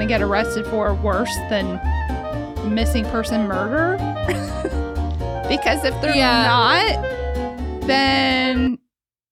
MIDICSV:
0, 0, Header, 1, 6, 480
1, 0, Start_track
1, 0, Key_signature, -3, "minor"
1, 0, Tempo, 239712
1, 797, Time_signature, 4, 2, 24, 8
1, 17367, End_track
2, 0, Start_track
2, 0, Title_t, "Clarinet"
2, 0, Program_c, 0, 71
2, 166, Note_on_c, 0, 71, 91
2, 366, Note_on_c, 0, 70, 82
2, 396, Note_off_c, 0, 71, 0
2, 614, Note_off_c, 0, 70, 0
2, 624, Note_on_c, 0, 70, 110
2, 1692, Note_off_c, 0, 70, 0
2, 2540, Note_on_c, 0, 82, 113
2, 2750, Note_on_c, 0, 81, 96
2, 2780, Note_off_c, 0, 82, 0
2, 3004, Note_off_c, 0, 81, 0
2, 3019, Note_on_c, 0, 72, 67
2, 3212, Note_on_c, 0, 75, 88
2, 3242, Note_off_c, 0, 72, 0
2, 3495, Note_on_c, 0, 79, 97
2, 3525, Note_off_c, 0, 75, 0
2, 3714, Note_on_c, 0, 81, 106
2, 3744, Note_off_c, 0, 79, 0
2, 3849, Note_on_c, 0, 82, 115
2, 3879, Note_off_c, 0, 81, 0
2, 4018, Note_on_c, 0, 81, 100
2, 4048, Note_off_c, 0, 82, 0
2, 4185, Note_on_c, 0, 79, 92
2, 4215, Note_off_c, 0, 81, 0
2, 4441, Note_off_c, 0, 79, 0
2, 4469, Note_on_c, 0, 75, 103
2, 4673, Note_on_c, 0, 74, 91
2, 4703, Note_off_c, 0, 75, 0
2, 4925, Note_off_c, 0, 74, 0
2, 4946, Note_on_c, 0, 65, 51
2, 5141, Note_on_c, 0, 69, 90
2, 5171, Note_off_c, 0, 65, 0
2, 5399, Note_off_c, 0, 69, 0
2, 5407, Note_on_c, 0, 72, 89
2, 5637, Note_on_c, 0, 74, 117
2, 5667, Note_off_c, 0, 72, 0
2, 5870, Note_off_c, 0, 74, 0
2, 5882, Note_on_c, 0, 72, 95
2, 6095, Note_on_c, 0, 74, 88
2, 6125, Note_off_c, 0, 72, 0
2, 6285, Note_on_c, 0, 75, 111
2, 6315, Note_off_c, 0, 74, 0
2, 6453, Note_on_c, 0, 74, 100
2, 6483, Note_off_c, 0, 75, 0
2, 6602, Note_on_c, 0, 75, 107
2, 6632, Note_off_c, 0, 74, 0
2, 6863, Note_on_c, 0, 67, 86
2, 6893, Note_off_c, 0, 75, 0
2, 7100, Note_on_c, 0, 72, 93
2, 7130, Note_off_c, 0, 67, 0
2, 7349, Note_on_c, 0, 75, 101
2, 7379, Note_off_c, 0, 72, 0
2, 7562, Note_on_c, 0, 74, 91
2, 7592, Note_off_c, 0, 75, 0
2, 7830, Note_on_c, 0, 77, 95
2, 7860, Note_off_c, 0, 74, 0
2, 8038, Note_on_c, 0, 79, 100
2, 8068, Note_off_c, 0, 77, 0
2, 8288, Note_off_c, 0, 79, 0
2, 8312, Note_on_c, 0, 75, 111
2, 8541, Note_on_c, 0, 74, 89
2, 8571, Note_off_c, 0, 75, 0
2, 8699, Note_on_c, 0, 72, 80
2, 8729, Note_off_c, 0, 74, 0
2, 8862, Note_on_c, 0, 74, 77
2, 8892, Note_off_c, 0, 72, 0
2, 9010, Note_on_c, 0, 75, 114
2, 9040, Note_off_c, 0, 74, 0
2, 9255, Note_off_c, 0, 75, 0
2, 9289, Note_on_c, 0, 72, 86
2, 9502, Note_on_c, 0, 70, 89
2, 9532, Note_off_c, 0, 72, 0
2, 9948, Note_off_c, 0, 70, 0
2, 10703, Note_on_c, 0, 79, 106
2, 10901, Note_on_c, 0, 78, 104
2, 10931, Note_off_c, 0, 79, 0
2, 11142, Note_off_c, 0, 78, 0
2, 11154, Note_on_c, 0, 80, 113
2, 11372, Note_on_c, 0, 79, 112
2, 11402, Note_off_c, 0, 80, 0
2, 11659, Note_on_c, 0, 70, 90
2, 11689, Note_off_c, 0, 79, 0
2, 11876, Note_on_c, 0, 73, 88
2, 11906, Note_off_c, 0, 70, 0
2, 12128, Note_off_c, 0, 73, 0
2, 12152, Note_on_c, 0, 77, 126
2, 12372, Note_on_c, 0, 75, 114
2, 12402, Note_off_c, 0, 77, 0
2, 12654, Note_on_c, 0, 74, 95
2, 12684, Note_off_c, 0, 75, 0
2, 12873, Note_on_c, 0, 72, 105
2, 12903, Note_off_c, 0, 74, 0
2, 13106, Note_off_c, 0, 72, 0
2, 13146, Note_on_c, 0, 70, 102
2, 13356, Note_on_c, 0, 72, 116
2, 13386, Note_off_c, 0, 70, 0
2, 13588, Note_off_c, 0, 72, 0
2, 13605, Note_on_c, 0, 63, 66
2, 13801, Note_on_c, 0, 68, 95
2, 13831, Note_off_c, 0, 63, 0
2, 14051, Note_off_c, 0, 68, 0
2, 14061, Note_on_c, 0, 72, 127
2, 14273, Note_on_c, 0, 71, 106
2, 14303, Note_off_c, 0, 72, 0
2, 15215, Note_off_c, 0, 71, 0
2, 17367, End_track
3, 0, Start_track
3, 0, Title_t, "Clarinet"
3, 0, Program_c, 1, 71
3, 16904, Note_on_c, 1, 72, 94
3, 17112, Note_on_c, 1, 70, 87
3, 17142, Note_off_c, 1, 72, 0
3, 17359, Note_off_c, 1, 70, 0
3, 17367, End_track
4, 0, Start_track
4, 0, Title_t, "Steel-string acoustic guitar"
4, 0, Program_c, 2, 25
4, 0, Note_on_c, 2, 53, 68
4, 0, Note_on_c, 2, 58, 70
4, 0, Note_on_c, 2, 62, 79
4, 0, Note_on_c, 2, 67, 80
4, 206, Note_off_c, 2, 62, 0
4, 208, Note_off_c, 2, 53, 0
4, 211, Note_off_c, 2, 58, 0
4, 215, Note_off_c, 2, 67, 0
4, 334, Note_on_c, 2, 50, 107
4, 350, Note_on_c, 2, 53, 110
4, 351, Note_on_c, 2, 58, 107
4, 355, Note_on_c, 2, 62, 104
4, 361, Note_on_c, 2, 67, 96
4, 528, Note_off_c, 2, 50, 0
4, 536, Note_off_c, 2, 53, 0
4, 537, Note_off_c, 2, 58, 0
4, 539, Note_off_c, 2, 62, 0
4, 542, Note_off_c, 2, 67, 0
4, 614, Note_on_c, 2, 67, 67
4, 627, Note_on_c, 2, 62, 52
4, 654, Note_on_c, 2, 58, 55
4, 799, Note_off_c, 2, 58, 0
4, 800, Note_off_c, 2, 67, 0
4, 807, Note_off_c, 2, 62, 0
4, 810, Note_on_c, 2, 48, 65
4, 816, Note_on_c, 2, 55, 64
4, 823, Note_on_c, 2, 58, 60
4, 824, Note_on_c, 2, 63, 75
4, 831, Note_on_c, 2, 67, 79
4, 1159, Note_off_c, 2, 48, 0
4, 1162, Note_off_c, 2, 55, 0
4, 1166, Note_off_c, 2, 58, 0
4, 1166, Note_off_c, 2, 63, 0
4, 1170, Note_off_c, 2, 67, 0
4, 1288, Note_on_c, 2, 55, 87
4, 1291, Note_on_c, 2, 48, 95
4, 1304, Note_on_c, 2, 67, 94
4, 1306, Note_on_c, 2, 63, 94
4, 1309, Note_on_c, 2, 58, 83
4, 1484, Note_off_c, 2, 55, 0
4, 1486, Note_off_c, 2, 48, 0
4, 1492, Note_off_c, 2, 67, 0
4, 1493, Note_off_c, 2, 63, 0
4, 1495, Note_off_c, 2, 58, 0
4, 1770, Note_on_c, 2, 48, 68
4, 1786, Note_on_c, 2, 58, 59
4, 1790, Note_on_c, 2, 55, 68
4, 1798, Note_on_c, 2, 67, 62
4, 1802, Note_on_c, 2, 63, 63
4, 2118, Note_off_c, 2, 48, 0
4, 2127, Note_off_c, 2, 58, 0
4, 2129, Note_off_c, 2, 55, 0
4, 2132, Note_off_c, 2, 67, 0
4, 2135, Note_off_c, 2, 63, 0
4, 2244, Note_on_c, 2, 48, 81
4, 2251, Note_on_c, 2, 55, 85
4, 2258, Note_on_c, 2, 58, 102
4, 2259, Note_on_c, 2, 63, 96
4, 2269, Note_on_c, 2, 67, 89
4, 2442, Note_off_c, 2, 48, 0
4, 2445, Note_off_c, 2, 55, 0
4, 2449, Note_off_c, 2, 58, 0
4, 2449, Note_off_c, 2, 63, 0
4, 2454, Note_off_c, 2, 67, 0
4, 2709, Note_on_c, 2, 53, 82
4, 2719, Note_on_c, 2, 60, 80
4, 2719, Note_on_c, 2, 63, 75
4, 2730, Note_on_c, 2, 69, 77
4, 3068, Note_off_c, 2, 53, 0
4, 3073, Note_off_c, 2, 60, 0
4, 3073, Note_off_c, 2, 63, 0
4, 3078, Note_off_c, 2, 69, 0
4, 3202, Note_on_c, 2, 53, 84
4, 3209, Note_on_c, 2, 63, 97
4, 3211, Note_on_c, 2, 60, 103
4, 3221, Note_on_c, 2, 69, 101
4, 3400, Note_off_c, 2, 53, 0
4, 3404, Note_off_c, 2, 63, 0
4, 3405, Note_off_c, 2, 60, 0
4, 3410, Note_off_c, 2, 69, 0
4, 3685, Note_on_c, 2, 53, 69
4, 3696, Note_on_c, 2, 63, 71
4, 3698, Note_on_c, 2, 60, 71
4, 3705, Note_on_c, 2, 69, 66
4, 4035, Note_off_c, 2, 53, 0
4, 4041, Note_off_c, 2, 63, 0
4, 4042, Note_off_c, 2, 60, 0
4, 4045, Note_off_c, 2, 69, 0
4, 4170, Note_on_c, 2, 53, 91
4, 4185, Note_on_c, 2, 60, 95
4, 4186, Note_on_c, 2, 63, 89
4, 4193, Note_on_c, 2, 69, 98
4, 4364, Note_off_c, 2, 53, 0
4, 4371, Note_off_c, 2, 60, 0
4, 4372, Note_off_c, 2, 63, 0
4, 4375, Note_off_c, 2, 69, 0
4, 4649, Note_on_c, 2, 50, 73
4, 4663, Note_on_c, 2, 58, 78
4, 4664, Note_on_c, 2, 62, 83
4, 4666, Note_on_c, 2, 53, 70
4, 4668, Note_on_c, 2, 69, 82
4, 4997, Note_off_c, 2, 50, 0
4, 5004, Note_off_c, 2, 58, 0
4, 5005, Note_off_c, 2, 62, 0
4, 5006, Note_off_c, 2, 53, 0
4, 5007, Note_off_c, 2, 69, 0
4, 5126, Note_on_c, 2, 50, 89
4, 5128, Note_on_c, 2, 58, 93
4, 5134, Note_on_c, 2, 53, 106
4, 5135, Note_on_c, 2, 62, 104
4, 5144, Note_on_c, 2, 69, 96
4, 5322, Note_off_c, 2, 50, 0
4, 5323, Note_off_c, 2, 58, 0
4, 5326, Note_off_c, 2, 53, 0
4, 5327, Note_off_c, 2, 62, 0
4, 5331, Note_off_c, 2, 69, 0
4, 5588, Note_on_c, 2, 50, 71
4, 5596, Note_on_c, 2, 53, 68
4, 5596, Note_on_c, 2, 58, 64
4, 5602, Note_on_c, 2, 69, 66
4, 5604, Note_on_c, 2, 62, 64
4, 5947, Note_off_c, 2, 50, 0
4, 5951, Note_off_c, 2, 53, 0
4, 5951, Note_off_c, 2, 58, 0
4, 5954, Note_off_c, 2, 69, 0
4, 5955, Note_off_c, 2, 62, 0
4, 6071, Note_on_c, 2, 50, 94
4, 6088, Note_on_c, 2, 58, 94
4, 6092, Note_on_c, 2, 53, 98
4, 6100, Note_on_c, 2, 69, 102
4, 6102, Note_on_c, 2, 62, 99
4, 6275, Note_off_c, 2, 50, 0
4, 6283, Note_off_c, 2, 58, 0
4, 6285, Note_off_c, 2, 53, 0
4, 6289, Note_off_c, 2, 69, 0
4, 6290, Note_off_c, 2, 62, 0
4, 6561, Note_on_c, 2, 53, 70
4, 6570, Note_on_c, 2, 60, 81
4, 6576, Note_on_c, 2, 63, 80
4, 6586, Note_on_c, 2, 68, 81
4, 6913, Note_off_c, 2, 53, 0
4, 6918, Note_off_c, 2, 60, 0
4, 6921, Note_off_c, 2, 63, 0
4, 6926, Note_off_c, 2, 68, 0
4, 7050, Note_on_c, 2, 53, 92
4, 7056, Note_on_c, 2, 60, 90
4, 7073, Note_on_c, 2, 68, 101
4, 7074, Note_on_c, 2, 63, 98
4, 7244, Note_off_c, 2, 53, 0
4, 7247, Note_off_c, 2, 60, 0
4, 7256, Note_off_c, 2, 63, 0
4, 7256, Note_off_c, 2, 68, 0
4, 7549, Note_on_c, 2, 53, 72
4, 7551, Note_on_c, 2, 50, 62
4, 7562, Note_on_c, 2, 58, 66
4, 7571, Note_on_c, 2, 68, 72
4, 7572, Note_on_c, 2, 62, 73
4, 7888, Note_off_c, 2, 53, 0
4, 7889, Note_off_c, 2, 50, 0
4, 7894, Note_off_c, 2, 58, 0
4, 7899, Note_off_c, 2, 62, 0
4, 7899, Note_off_c, 2, 68, 0
4, 7974, Note_on_c, 2, 50, 84
4, 7980, Note_on_c, 2, 53, 90
4, 7987, Note_on_c, 2, 58, 97
4, 7995, Note_on_c, 2, 62, 101
4, 8005, Note_on_c, 2, 68, 95
4, 8186, Note_off_c, 2, 50, 0
4, 8189, Note_off_c, 2, 53, 0
4, 8193, Note_off_c, 2, 58, 0
4, 8197, Note_off_c, 2, 62, 0
4, 8202, Note_off_c, 2, 68, 0
4, 8476, Note_on_c, 2, 51, 77
4, 8480, Note_on_c, 2, 55, 62
4, 8488, Note_on_c, 2, 58, 69
4, 8495, Note_on_c, 2, 62, 78
4, 8505, Note_on_c, 2, 67, 91
4, 8831, Note_off_c, 2, 51, 0
4, 8834, Note_off_c, 2, 55, 0
4, 8837, Note_off_c, 2, 58, 0
4, 8841, Note_off_c, 2, 62, 0
4, 8846, Note_off_c, 2, 67, 0
4, 8963, Note_on_c, 2, 51, 95
4, 8965, Note_on_c, 2, 55, 98
4, 8966, Note_on_c, 2, 62, 89
4, 8968, Note_on_c, 2, 58, 96
4, 8971, Note_on_c, 2, 67, 109
4, 9161, Note_off_c, 2, 51, 0
4, 9162, Note_off_c, 2, 55, 0
4, 9163, Note_off_c, 2, 62, 0
4, 9164, Note_off_c, 2, 58, 0
4, 9165, Note_off_c, 2, 67, 0
4, 9423, Note_on_c, 2, 51, 62
4, 9437, Note_on_c, 2, 58, 75
4, 9439, Note_on_c, 2, 55, 62
4, 9447, Note_on_c, 2, 62, 80
4, 9448, Note_on_c, 2, 67, 63
4, 9785, Note_off_c, 2, 51, 0
4, 9792, Note_off_c, 2, 58, 0
4, 9793, Note_off_c, 2, 55, 0
4, 9797, Note_off_c, 2, 62, 0
4, 9798, Note_off_c, 2, 67, 0
4, 9920, Note_on_c, 2, 51, 95
4, 9928, Note_on_c, 2, 55, 92
4, 9932, Note_on_c, 2, 58, 103
4, 9944, Note_on_c, 2, 67, 100
4, 9946, Note_on_c, 2, 62, 98
4, 10120, Note_off_c, 2, 51, 0
4, 10124, Note_off_c, 2, 55, 0
4, 10126, Note_off_c, 2, 58, 0
4, 10132, Note_off_c, 2, 67, 0
4, 10133, Note_off_c, 2, 62, 0
4, 10393, Note_on_c, 2, 53, 82
4, 10410, Note_on_c, 2, 56, 79
4, 10414, Note_on_c, 2, 61, 78
4, 10420, Note_on_c, 2, 70, 80
4, 10421, Note_on_c, 2, 65, 76
4, 10751, Note_off_c, 2, 53, 0
4, 10759, Note_off_c, 2, 56, 0
4, 10761, Note_off_c, 2, 61, 0
4, 10764, Note_off_c, 2, 65, 0
4, 10764, Note_off_c, 2, 70, 0
4, 10879, Note_on_c, 2, 53, 89
4, 10882, Note_on_c, 2, 61, 94
4, 10889, Note_on_c, 2, 56, 90
4, 10893, Note_on_c, 2, 65, 95
4, 10900, Note_on_c, 2, 70, 107
4, 11080, Note_off_c, 2, 53, 0
4, 11081, Note_off_c, 2, 61, 0
4, 11085, Note_off_c, 2, 56, 0
4, 11087, Note_off_c, 2, 65, 0
4, 11090, Note_off_c, 2, 70, 0
4, 11344, Note_on_c, 2, 51, 70
4, 11356, Note_on_c, 2, 58, 73
4, 11361, Note_on_c, 2, 61, 65
4, 11365, Note_on_c, 2, 67, 74
4, 11368, Note_on_c, 2, 70, 78
4, 11706, Note_off_c, 2, 51, 0
4, 11712, Note_off_c, 2, 58, 0
4, 11714, Note_off_c, 2, 61, 0
4, 11716, Note_off_c, 2, 67, 0
4, 11718, Note_off_c, 2, 70, 0
4, 11814, Note_on_c, 2, 51, 90
4, 11823, Note_on_c, 2, 58, 83
4, 11826, Note_on_c, 2, 61, 92
4, 11827, Note_on_c, 2, 67, 92
4, 11840, Note_on_c, 2, 70, 116
4, 12027, Note_off_c, 2, 51, 0
4, 12032, Note_off_c, 2, 58, 0
4, 12033, Note_off_c, 2, 61, 0
4, 12034, Note_off_c, 2, 67, 0
4, 12040, Note_off_c, 2, 70, 0
4, 12275, Note_on_c, 2, 56, 72
4, 12291, Note_on_c, 2, 60, 77
4, 12300, Note_on_c, 2, 68, 75
4, 12303, Note_on_c, 2, 65, 81
4, 12651, Note_off_c, 2, 56, 0
4, 12660, Note_off_c, 2, 60, 0
4, 12664, Note_off_c, 2, 68, 0
4, 12665, Note_off_c, 2, 65, 0
4, 12768, Note_on_c, 2, 56, 96
4, 12772, Note_on_c, 2, 60, 96
4, 12779, Note_on_c, 2, 65, 107
4, 12790, Note_on_c, 2, 68, 96
4, 12984, Note_off_c, 2, 56, 0
4, 12986, Note_off_c, 2, 60, 0
4, 12990, Note_off_c, 2, 65, 0
4, 12995, Note_off_c, 2, 68, 0
4, 13260, Note_on_c, 2, 56, 67
4, 13266, Note_on_c, 2, 60, 67
4, 13269, Note_on_c, 2, 65, 74
4, 13274, Note_on_c, 2, 68, 72
4, 13624, Note_off_c, 2, 56, 0
4, 13627, Note_off_c, 2, 60, 0
4, 13628, Note_off_c, 2, 65, 0
4, 13631, Note_off_c, 2, 68, 0
4, 13736, Note_on_c, 2, 56, 98
4, 13754, Note_on_c, 2, 60, 100
4, 13755, Note_on_c, 2, 65, 107
4, 13758, Note_on_c, 2, 68, 110
4, 13948, Note_off_c, 2, 56, 0
4, 13957, Note_off_c, 2, 60, 0
4, 13958, Note_off_c, 2, 65, 0
4, 13959, Note_off_c, 2, 68, 0
4, 14209, Note_on_c, 2, 49, 71
4, 14212, Note_on_c, 2, 56, 74
4, 14228, Note_on_c, 2, 65, 82
4, 14232, Note_on_c, 2, 59, 86
4, 14232, Note_on_c, 2, 68, 80
4, 14579, Note_off_c, 2, 49, 0
4, 14580, Note_off_c, 2, 56, 0
4, 14588, Note_off_c, 2, 65, 0
4, 14590, Note_off_c, 2, 59, 0
4, 14591, Note_off_c, 2, 68, 0
4, 14707, Note_on_c, 2, 49, 87
4, 14716, Note_on_c, 2, 59, 109
4, 14721, Note_on_c, 2, 56, 98
4, 14726, Note_on_c, 2, 68, 102
4, 14733, Note_on_c, 2, 65, 105
4, 14914, Note_off_c, 2, 49, 0
4, 14919, Note_off_c, 2, 59, 0
4, 14921, Note_off_c, 2, 56, 0
4, 14923, Note_off_c, 2, 68, 0
4, 14927, Note_off_c, 2, 65, 0
4, 15165, Note_on_c, 2, 57, 65
4, 15168, Note_on_c, 2, 50, 76
4, 15175, Note_on_c, 2, 60, 64
4, 15182, Note_on_c, 2, 66, 73
4, 15191, Note_on_c, 2, 69, 84
4, 15538, Note_off_c, 2, 57, 0
4, 15539, Note_off_c, 2, 50, 0
4, 15543, Note_off_c, 2, 60, 0
4, 15546, Note_off_c, 2, 66, 0
4, 15550, Note_off_c, 2, 69, 0
4, 15650, Note_on_c, 2, 50, 95
4, 15655, Note_on_c, 2, 57, 97
4, 15655, Note_on_c, 2, 60, 98
4, 15663, Note_on_c, 2, 69, 117
4, 15664, Note_on_c, 2, 66, 98
4, 15866, Note_off_c, 2, 50, 0
4, 15869, Note_off_c, 2, 57, 0
4, 15869, Note_off_c, 2, 60, 0
4, 15873, Note_off_c, 2, 66, 0
4, 15873, Note_off_c, 2, 69, 0
4, 16156, Note_on_c, 2, 53, 73
4, 16160, Note_on_c, 2, 50, 64
4, 16165, Note_on_c, 2, 67, 72
4, 16167, Note_on_c, 2, 58, 82
4, 16167, Note_on_c, 2, 62, 68
4, 16515, Note_off_c, 2, 53, 0
4, 16516, Note_off_c, 2, 50, 0
4, 16519, Note_off_c, 2, 67, 0
4, 16520, Note_off_c, 2, 58, 0
4, 16520, Note_off_c, 2, 62, 0
4, 16624, Note_on_c, 2, 50, 75
4, 16630, Note_on_c, 2, 53, 84
4, 16636, Note_on_c, 2, 58, 84
4, 16639, Note_on_c, 2, 62, 89
4, 16645, Note_on_c, 2, 67, 91
4, 16835, Note_off_c, 2, 50, 0
4, 16838, Note_off_c, 2, 53, 0
4, 16841, Note_off_c, 2, 58, 0
4, 16843, Note_off_c, 2, 62, 0
4, 16846, Note_off_c, 2, 67, 0
4, 17126, Note_on_c, 2, 50, 62
4, 17134, Note_on_c, 2, 53, 61
4, 17142, Note_on_c, 2, 62, 66
4, 17145, Note_on_c, 2, 58, 64
4, 17150, Note_on_c, 2, 67, 74
4, 17367, Note_off_c, 2, 50, 0
4, 17367, Note_off_c, 2, 53, 0
4, 17367, Note_off_c, 2, 58, 0
4, 17367, Note_off_c, 2, 62, 0
4, 17367, Note_off_c, 2, 67, 0
4, 17367, End_track
5, 0, Start_track
5, 0, Title_t, "Upright bass"
5, 0, Program_c, 3, 32
5, 0, Note_on_c, 3, 34, 97
5, 292, Note_off_c, 3, 34, 0
5, 304, Note_on_c, 3, 38, 96
5, 775, Note_off_c, 3, 38, 0
5, 792, Note_on_c, 3, 36, 101
5, 1259, Note_off_c, 3, 36, 0
5, 1272, Note_on_c, 3, 41, 83
5, 1718, Note_off_c, 3, 41, 0
5, 1730, Note_on_c, 3, 39, 94
5, 2207, Note_off_c, 3, 39, 0
5, 2224, Note_on_c, 3, 43, 94
5, 2694, Note_off_c, 3, 43, 0
5, 2710, Note_on_c, 3, 41, 98
5, 3177, Note_off_c, 3, 41, 0
5, 3188, Note_on_c, 3, 39, 97
5, 3641, Note_off_c, 3, 39, 0
5, 3653, Note_on_c, 3, 38, 100
5, 4121, Note_off_c, 3, 38, 0
5, 4133, Note_on_c, 3, 36, 97
5, 4396, Note_off_c, 3, 36, 0
5, 4614, Note_on_c, 3, 34, 100
5, 4876, Note_off_c, 3, 34, 0
5, 5110, Note_on_c, 3, 41, 97
5, 5577, Note_off_c, 3, 41, 0
5, 5598, Note_on_c, 3, 38, 99
5, 6056, Note_off_c, 3, 38, 0
5, 6068, Note_on_c, 3, 39, 107
5, 6530, Note_off_c, 3, 39, 0
5, 6542, Note_on_c, 3, 41, 92
5, 6801, Note_off_c, 3, 41, 0
5, 7031, Note_on_c, 3, 44, 91
5, 7498, Note_off_c, 3, 44, 0
5, 7513, Note_on_c, 3, 46, 90
5, 7968, Note_off_c, 3, 46, 0
5, 7980, Note_on_c, 3, 44, 106
5, 8452, Note_off_c, 3, 44, 0
5, 8472, Note_on_c, 3, 43, 94
5, 8932, Note_off_c, 3, 43, 0
5, 8944, Note_on_c, 3, 36, 86
5, 9414, Note_off_c, 3, 36, 0
5, 9440, Note_on_c, 3, 38, 99
5, 9690, Note_off_c, 3, 38, 0
5, 9910, Note_on_c, 3, 39, 106
5, 10363, Note_off_c, 3, 39, 0
5, 10375, Note_on_c, 3, 34, 100
5, 10840, Note_off_c, 3, 34, 0
5, 10852, Note_on_c, 3, 37, 90
5, 11107, Note_off_c, 3, 37, 0
5, 11346, Note_on_c, 3, 39, 91
5, 11793, Note_off_c, 3, 39, 0
5, 11805, Note_on_c, 3, 34, 99
5, 12285, Note_off_c, 3, 34, 0
5, 12296, Note_on_c, 3, 32, 104
5, 12771, Note_off_c, 3, 32, 0
5, 12780, Note_on_c, 3, 33, 101
5, 13236, Note_off_c, 3, 33, 0
5, 13248, Note_on_c, 3, 34, 95
5, 13727, Note_off_c, 3, 34, 0
5, 13749, Note_on_c, 3, 36, 104
5, 14208, Note_off_c, 3, 36, 0
5, 14220, Note_on_c, 3, 37, 109
5, 14678, Note_off_c, 3, 37, 0
5, 14690, Note_on_c, 3, 41, 103
5, 14955, Note_off_c, 3, 41, 0
5, 15184, Note_on_c, 3, 38, 99
5, 15630, Note_off_c, 3, 38, 0
5, 15642, Note_on_c, 3, 42, 112
5, 15912, Note_off_c, 3, 42, 0
5, 16144, Note_on_c, 3, 43, 87
5, 16604, Note_off_c, 3, 43, 0
5, 16616, Note_on_c, 3, 41, 85
5, 17094, Note_off_c, 3, 41, 0
5, 17119, Note_on_c, 3, 39, 95
5, 17367, Note_off_c, 3, 39, 0
5, 17367, End_track
6, 0, Start_track
6, 0, Title_t, "Muted upright bass strokes"
6, 4902, Note_on_c, 9, 29, 45
6, 5103, Note_off_c, 9, 29, 0
6, 6822, Note_on_c, 9, 29, 43
6, 7022, Note_off_c, 9, 29, 0
6, 11119, Note_on_c, 9, 29, 43
6, 11319, Note_off_c, 9, 29, 0
6, 14980, Note_on_c, 9, 29, 41
6, 15181, Note_off_c, 9, 29, 0
6, 15925, Note_on_c, 9, 29, 35
6, 16125, Note_off_c, 9, 29, 0
6, 17367, End_track
0, 0, End_of_file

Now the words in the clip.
to get arrested for worse than missing person murder? because if they're Yeah. not, then